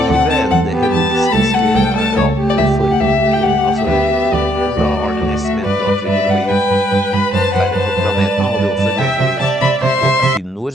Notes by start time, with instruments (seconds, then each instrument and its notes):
Already playing: viola C4, violin A4
0.10 cello D2, violin F#5
0.30 viola C4, violin A4 A5
0.51 cello E2, violin F#5
0.70 viola B3, violin G4
0.83 violin G5
0.92 cello E2, violin A5
1.12 viola B3, violin G4
1.25 violin B5
1.32 cello C2, viola A3, violin A4 A5
1.54 viola A3, violin A4 F#5
1.75 cello C2, violin G5
1.96 viola A3, violin A4 A5
2.17 cello C#2, violin C#5
2.37 viola A3, violin G4
2.49 violin D5
2.58 cello C#2, violin E5
2.80 viola A3, violin G4
2.91 violin F#5
3.00 cello C#2, violin E5
3.22 viola A3, violin G4
3.33 violin G5
3.43 cello C#2, violin F#5
3.66 viola A3, violin G4
3.78 violin E5
3.87 cello D2, viola B3, violin G4 E5
4.10 viola B3, violin G4
4.33 cello D2, violin D5
4.55 viola B3, violin G4
4.77 cello D2, viola A3, violin F#4
5.00 viola A3, violin F#4
5.22 cello D2
5.43 viola A3, violin F#4 E5
5.64 cello G2, viola B4, violin B4 D5
5.86 cello G2, violin B4
6.07 cello G2, violin B4 E5, viola D5
6.28 cello G2, violin B4 F#5
6.49 cello G2, violin B4 G5, viola B4
6.70 cello G2, violin B4
6.91 cello G2, violin B4
7.12 cello G2, violin B4 B5
7.33 cello F#2, violin C5 A5
7.54 cello F#2, violin C5 F#5
7.75 cello F#2, violin C5 A5
7.96 cello F#2, violin C5
8.17 cello G2, violin B4, viola D5
8.37 cello G2, violin B4
8.58 cello G2, violin B4
8.78 cello G2, violin B4 A5
8.98 cello C3, violin E5 G5, viola E5
9.18 cello C3, violin E5
9.39 cello C3, viola D5, violin E5 A5
9.61 cello C3, violin E5 B5
9.81 cello C3, viola C5, violin E5 C6
10.01 cello C3, violin E5
10.22 cello C3, viola E5, violin E5